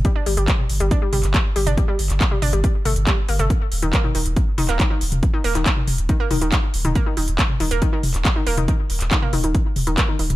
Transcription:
<<
  \new Staff \with { instrumentName = "Synth arpeggio sound" } { \clef bass \time 4/4 \key ees \lydian \tempo 4 = 139 g16 d'16 g16 g16 r8. g16 d'16 g16 g16 r8. g16 d'16 | g16 g16 r8. g16 d'16 g16 g16 r16 a16 r16 g16 r16 bes16 a16 | r8. ees16 bes16 ees16 ees16 r8. ees16 bes16 ees16 ees16 r8 | r16 ees16 bes16 ees16 ees16 r8. ees16 bes16 ees16 ees16 r8. ees16 |
bes16 ees16 ees16 r8. ees16 bes16 ees16 ees16 r8. ees16 bes16 ees16 | ees16 r8. ees16 bes16 ees16 ees16 r8. ees16 bes16 ees16 ees16 r16 | }
  \new Staff \with { instrumentName = "Sub bass" } { \clef bass \time 4/4 \key ees \lydian r8 g,,16 g,,16 r8 g,,16 g,,16 r8 g,,16 g,,16 r8 g,,16 g,,16 | r8 g,,16 g,,16 r8 g,,16 g,,16 r8 g,,16 g,,16 r8 g,,16 g,,16 | r8 ees,,16 ees,,16 r8 ees,,16 ees,,16 r8 ees,,16 ees,,16 r8 ees,,16 ees,,16 | r8 ees,,16 ees,,16 r8 ees,,16 ees,,16 r8 ees,,16 ees,,16 r8 ees,,16 ees,,16 |
r8 ees,,16 ees,,16 r8 ees,,16 ees,,16 r8 ees,,16 ees,,16 r8 ees,,16 ees,,16 | r8 ees,,16 ees,,16 r8 ees,,16 ees,,16 r8 ees,,16 ees,,16 r8 ees,,16 ees,,16 | }
  \new DrumStaff \with { instrumentName = "Drums" } \drummode { \time 4/4 <hh bd>8 hho16 hh16 <hc hh bd>16 toml16 hho16 hh16 <hh bd>8 <hho toml>16 <hc hh>16 <hc hh bd>8 hho16 <hh toml>16 | <hh bd>8 hho16 <hc hh>16 <hc hh bd>16 toml16 <hho toml>16 hh16 <hh bd>8 <hho toml>16 hh16 <hc hh bd>8 hho16 <hh toml>16 | <hh bd>8 hho16 hh16 <hc hh bd>16 toml16 hho16 hh16 <hh bd>8 <hho toml>16 <hc hh>16 <hc hh bd>8 hho16 <hh toml>16 | <hh bd>8 hho16 <hc hh>16 <hc hh bd>16 toml16 <hho toml>16 hh16 <hh bd>8 <hho toml>16 hh16 <hc hh bd>8 hho16 <hh toml>16 |
<hh bd>8 hho16 hh16 <hc hh bd>16 toml16 hho16 hh16 <hh bd>8 <hho toml>16 <hc hh>16 <hc hh bd>8 hho16 <hh toml>16 | <hh bd>8 hho16 <hc hh>16 <hc hh bd>16 toml16 <hho toml>16 hh16 <hh bd>8 <hho toml>16 hh16 <hc hh bd>8 hho16 <hh toml>16 | }
>>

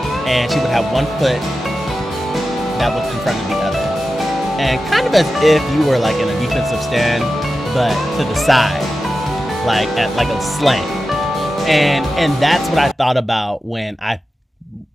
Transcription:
<<
  \new Staff \with { instrumentName = "Clean electric guitar" } { \time 4/4 \key d \major \tempo 4 = 130 cis''4 e''2~ e''8 cis''8 | b'8 a'8 b'4 e''4 r8 d''8 | e''4 g''2~ g''8 d''8 | cis''8 b'8 cis''4 e''4 r8 d''8 |
cis''8 b'8 cis''4 e''4 r8 b'8~ | b'8 a'8 g'4 b'4 cis''4 | d''2. r4 | }
  \new Staff \with { instrumentName = "Twelve-string acoustic guitar" } { \time 4/4 \key d \major a'8 b'8 b'8 a'8 cis''8 fis'8 e'8 a'8 | g'8 b'8 b'8 a'8 b'8 g'8 fis'8 b'8 | a'8 b'8 b'8 a'8 cis''8 fis'8 e'8 a'8 | a'8 b'8 b'8 a'8 cis''8 fis'8 e'8 a'8 |
a'8 b'8 b'8 a'8 cis''8 fis'8 e'8 a'8 | g'8 b'8 b'8 a'8 b'8 g'8 fis'8 b'8 | a'8 b'8 b'8 a'8 cis''8 fis'8 e'8 a'8 | }
  \new Staff \with { instrumentName = "Overdriven electric guitar" } { \time 4/4 \key d \major <d fis a d' fis'>8 <a d' fis'>8 <fis a d' fis'>8 <a d' fis'>8 <d fis a d' fis'>8 <a d' fis'>8 <fis a d' fis'>8 <a d' fis'>8 | <g, d g b d' g'>8 <g b d' g'>8 <g b d' g'>8 <g b d' g'>8 <g, d g b d' g'>8 <g b d' g'>8 <g b d' g'>8 <g b d' g'>8 | <a, e g cis' g'>8 <g cis' g'>8 <e g cis' g'>8 <g cis' g'>8 <a, e g cis' g'>8 <g cis' g'>8 <e g cis' g'>8 <g cis' g'>8 | <d a d' fis'>8 <a d' fis'>8 <d a d' fis'>8 <a d' fis'>8 <d a d' fis'>8 <a d' fis'>8 <d a d' fis'>8 <a d' fis'>8 |
<d a d' fis'>8 <a d' fis'>8 <d a d' fis'>8 <a d' fis'>8 <d a d' fis'>8 <a d' fis'>8 <d a d' fis'>8 <a d' fis'>8 | <g, d g b d' g'>8 <g b d' g'>8 <g b d' g'>8 <g b d' g'>8 <g, d g b d' g'>8 <g b d' g'>8 <g b d' g'>8 <g b d' g'>8 | <a, e g cis' g'>8 <g cis' g'>8 <e g cis' g'>8 <g cis' g'>8 <a, e g cis' g'>8 <g cis' g'>8 <e g cis' g'>8 <g cis' g'>8 | }
  \new Staff \with { instrumentName = "Overdriven electric guitar" } { \time 4/4 \key d \major <d fis a d' fis'>8 <a d' fis'>8 <fis a d' fis'>8 <a d' fis'>8 <d fis a d' fis'>8 <a d' fis'>8 <fis a d' fis'>8 <a d' fis'>8 | <g, d g b d' g'>8 <g b d' g'>8 <g b d' g'>8 <g b d' g'>8 <g, d g b d' g'>8 <g b d' g'>8 <g b d' g'>8 <g b d' g'>8 | <a, e g cis' g'>8 <g cis' g'>8 <e g cis' g'>8 <g cis' g'>8 <a, e g cis' g'>8 <g cis' g'>8 <e g cis' g'>8 <g cis' g'>8 | <d a d' fis'>8 <a d' fis'>8 <d a d' fis'>8 <a d' fis'>8 <d a d' fis'>8 <a d' fis'>8 <d a d' fis'>8 <a d' fis'>8 |
<d a d' fis'>8 <a d' fis'>8 <d a d' fis'>8 <a d' fis'>8 <d a d' fis'>8 <a d' fis'>8 <d a d' fis'>8 <a d' fis'>8 | <g, d g b d' g'>8 <g b d' g'>8 <g b d' g'>8 <g b d' g'>8 <g, d g b d' g'>8 <g b d' g'>8 <g b d' g'>8 <g b d' g'>8 | <a, e g cis' g'>8 <g cis' g'>8 <e g cis' g'>8 <g cis' g'>8 <a, e g cis' g'>8 <g cis' g'>8 <e g cis' g'>8 <g cis' g'>8 | }
  \new Staff \with { instrumentName = "Fingered electric bass" } { \clef bass \time 4/4 \key d \major d,8 d,8 d,8 b,,8 a,,8 d,8 d,8 d,8 | g,,8 e,8 g,,8 g,,8 g,,8 g,,8 g,,8 g,,8 | a,,8 a,,8 a,,8 g,,8 e,,8 a,,8 a,,8 e,8 | d,8 b,8 d,8 d,8 d,8 d,8 d,8 d,8 |
d,8 d,8 d,8 b,,8 a,,8 d,8 d,8 d,8 | g,,8 e,8 g,,8 g,,8 g,,8 g,,8 g,,8 g,,8 | a,,8 a,,8 a,,8 g,,8 e,,8 a,,8 a,,8 cis,8 | }
  \new DrumStaff \with { instrumentName = "Drums" } \drummode { \time 4/4 <hh bd>16 bd16 hh8 <hh sn>8 hh8 <hh bd>8 <hh sn>8 <hh sn>8 hh16 hh16 | <hh bd>16 bd16 hh8 <hh sn>8 hh16 hh16 <hh bd>8 hh8 <hh sn>8 hh8 | <hh bd>16 bd16 hh8 <hh sn>8 hh8 <hh bd>8 hh8 sn16 sn16 sn16 sn16 | <hh bd>16 bd16 hh8 <hh sn>8 hh16 hh16 <hh bd>8 hh8 <hh sn>8 hh8 |
<hh bd>16 bd16 hh8 <hh sn>8 hh8 <hh bd>8 <hh sn>8 <hh sn>8 hh16 hh16 | <hh bd>16 bd16 hh8 <hh sn>8 hh16 hh16 <hh bd>8 hh8 <hh sn>8 hh8 | <hh bd>16 bd16 hh8 <hh sn>8 hh8 <hh bd>8 hh8 <hh sn>8 hh16 hh16 | }
>>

